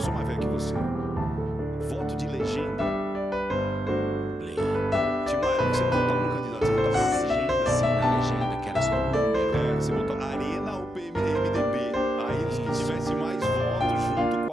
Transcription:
<<
  \new Staff \with { instrumentName = "Grand piano" } { \time 3/4 \key g \major \tempo 4 = 164 a''8 a'8 d''8 a'8 g''8 g'8 | a''8 a'8 d''8 a'8 fis''8 d''8 | a'8 b'8 e''4 d''8 b'8 | c''4 c''2 |
a'8 b'8 e''4 d''8 c''8 | b'8 c''8 b'2 | a'8 c''8 fis''8 d''8 e''8 c''8 | d''8 e''8 a''4 g''4 |
e''8 c''8 d''8 c''8 a'4 | a'4 g'4. r8 | \key g \minor bes'8 c''8 d''4 c''4 | bes'4 bes'2 |
c''8 d''8 g''4 f''4 | }
  \new Staff \with { instrumentName = "Grand piano" } { \time 3/4 \key g \major <d,, d,>4 <fis a d'>4 <e,, e, g c'>4 | <d,, d,>4 <a d'>4 <a d'>4 | <g,, g,>4 <g d' g'>2 | <g,, g,>4 <a d' fis'>2 |
<g,, g,>4 <b d' g'>2 | <b,,, b,,>4 <b d' g'>2 | <a,,, a,,>4 <c' d' fis'>2 | <b,,, b,,>4 <b d' g'>2 |
<c,, c,>4 <a e' a'>4 <d,, d, c' d' fis'>4 | <g,, g,>4 <b d'>2 | \key g \minor <g,, g,>4 <bes d' g'>4 <bes d' g'>4 | <bes,,, bes,,>4 <bes d' g'>4 <bes d' g'>4 |
<bes,,, bes,,>4 <bes d' f'>4 <bes d' f'>4 | }
>>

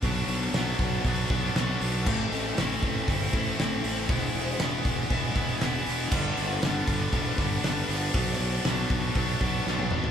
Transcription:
<<
  \new Staff \with { instrumentName = "Distorted electric guitar" } { \time 4/4 \key b \phrygian \tempo 4 = 118 <b, fis b d'>4 <b, fis b d'>4 <b, fis b d'>8 <fis b d'>8 <b, fis b d'>8 <fis b d'>8 | <a, e a c' e'>4 <e a c' e'>4 <e a c' e'>8 <a c' e'>8 <a, e a c' e'>8 <a c' e'>8 | <e gis b e'>4 <e gis b e'>4 <e gis b e'>8 <gis b e'>8 <e gis b e'>8 <gis b e'>8 | <g, d g b d'>4 <d g b d'>4 <d g b d'>8 <g b d'>8 <g, d g b d'>8 <g b d'>8 |
<b, fis b d'>4 <b, fis b d'>4 <b, fis b d'>8 <fis b d'>8 <b, fis b d'>8 <fis b d'>8 | }
  \new Staff \with { instrumentName = "Fingered electric bass" } { \clef bass \time 4/4 \key b \phrygian b,,8 b,,8 b,,8 b,,8 b,,8 b,,8 b,,8 b,,8 | a,,8 a,,8 a,,8 a,,8 g,,8 a,,8 a,,8 a,,8 | e,,8 e,,8 e,,8 e,,8 e,,8 e,,8 e,,8 e,,8 | g,,8 g,,8 g,,8 g,,8 e,,8 g,,8 g,,8 g,,8 |
b,,8 b,,8 b,,8 b,,8 b,,8 b,,8 b,,8 gis,,8 | }
  \new DrumStaff \with { instrumentName = "Drums" } \drummode { \time 4/4 <hho bd>8 hho8 <hho sn>8 <hho bd>8 <hho bd>8 <hho bd sn>8 <hho sn>8 hho8 | <cymc bd>8 hho8 <hho sn>8 <hho bd>8 <hho bd>8 <hho bd>8 <hho sn>8 hho8 | <hho bd>8 hho8 <hho sn>8 <hho bd>8 <hho bd>8 <hho bd>8 <hho sn>8 hho8 | <cymc bd>8 <hho sn>8 <hho sn>8 <hho bd>8 <hho bd>8 <hho bd sn>8 <hho sn>8 hho8 |
<hho bd>8 hho8 <hho sn>8 <hho bd>8 <hho bd>8 <hho bd>8 sn16 tommh16 toml16 tomfh16 | }
>>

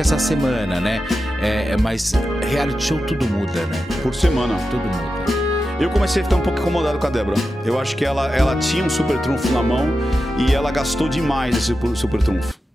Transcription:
<<
  \new Staff \with { instrumentName = "Horn section" } { \time 6/8 \key ges \lydian \tempo 4. = 58 << { r2. | r2. | ges'4 bes'8 aes'8 ges'4 | f'4 r2 |
ges'4 bes'8 a'8 g'4 | f'4 r2 | } \\ { r2. | r2. | <bes des'>4. r8 <bes des'>4 | <aes des'>4. r4. |
<bes ees'>4. e'8 <bes e'>4 | <a c'>4. r4. | } >> }
  \new Staff \with { instrumentName = "Grand piano" } { \time 6/8 \key ges \lydian <a c' ees' f' c''>2. | <aes bes c' des' f' bes'>2. | <des' ges' bes'>2. | <des' f' aes'>2. |
<ees' ges' bes'>4. <bes c' e' g' ces'' c''>4. | <c' f' ges' a'>2. | }
  \new Staff \with { instrumentName = "Grand piano" } { \clef bass \time 6/8 \key ges \lydian r2. | bes,4. r4. | r2. | des4. r4. |
ees4. c4. | r2. | }
  \new Staff \with { instrumentName = "Tonewheel organ" } { \time 6/8 \key ges \lydian << { ees''4 c''4. bes'8 | aes'4. bes'4 r8 | <ges bes des' bes'>2. | <f aes des' aes'>2. |
<ees ges bes ges'>4. <d e bes c' g'>4. | <f a c' a'>2. | } \\ { <a' c''>4 <ees' a'>4. r8 | <des' f'>4. <des' f'>4. | r2. | r2. |
r2. | r2. | } >> }
  \new Staff \with { instrumentName = "Tonewheel organ" } { \clef bass \time 6/8 \key ges \lydian <ees a c'>8 r4. <ees a c'>8 r8 | <des aes c''>4. r4 <des aes c''>8 | r2. | r2. |
r2. | r2. | }
  \new Staff \with { instrumentName = "Analog synth bass" } { \clef bass \time 6/8 \key ges \lydian f,,4. c,4 a,,8 | bes,,4. f,4 f,,8 | ges,,4. des,4 c,8 | des,4. aes,4 d,8 |
ees,4. c,4 e,,8 | f,,4. c,4 c,8 | }
  \new DrumStaff \with { instrumentName = "Drums" } \drummode { \time 6/8 <hh bd>8 <hh sn>8 hh8 <hh sn>8 hh8 <hh bd>8 | <hh bd>8 hh8 hh8 sn8 sn16 sn16 sn8 | <cymc bd>8 <hh sn>8 hh8 <hh sn>8 hh8 <hh bd>8 | <hh bd>8 hh8 hh8 <hh sn>8 hh8 hh8 |
<hh bd>8 hh8 hh8 <hh sn>8 hh8 <hh bd>8 | <hh bd>8 hh8 hh8 <hh sn>8 hh8 <hh bd>8 | }
>>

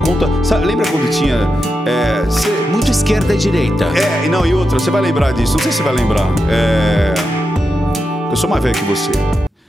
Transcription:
<<
  \new Staff \with { instrumentName = "Analog synth pad" } { \time 4/4 \key e \minor \tempo 4 = 76 << { d'''1~ | d'''1~ | d'''1 | } \\ { <a' fis'' a''>1 | <c' a'' b''>1 | <a' fis''>1 | } >> }
  \new Staff \with { instrumentName = "Synth keys" } { \time 4/4 \key e \minor <e d' fis' g' a'>1 | <a, e c' d' g' b'>1 | <e d' fis' g' a'>1 | }
  \new Staff \with { instrumentName = "Steel-string acoustic guitar" } { \time 4/4 \key e \minor <e g'>4 a8 d'8 a4 g'8 d'8 | <a c''>4 d'8 g'8 d'4 c''8 g'8 | <e g'>4 a8 d'8 a4 g'8 d'8 | }
  \new Staff \with { instrumentName = "Analog synth bass" } { \clef bass \time 4/4 \key e \minor e,,8. fis,,16 r8 fis,,8 r8 a,,16 a,,16 r8 g,,8 | a,,8. a,,16 r8 a,,8 r8 fis,,16 fis,,16 r8 fis,,8 | e,,8. fis,,16 r8 fis,,8 r8 a,,16 a,,16 r8 g,,8 | }
  \new DrumStaff \with { instrumentName = "Drums" } \drummode { \time 4/4 hh4 <hc hh>4 hh4 <hc hh>8 hh8 | <hh bd>4 <hc hh>8 bd8 hh8 bd8 <hc hh>8 hh16 hh16 | <hh bd>8. bd16 <hc hh>8 bd8 hh4 <hc hh>8 hh16 <hh bd>16 | }
>>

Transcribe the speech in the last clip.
conta. Sabe, lembra quando tinha. é, cê- Muito esquerda e direita. é, e não, e outra, você vai lembrar disso, não sei se você vai lembrar. É... Eu sou mais velho que você.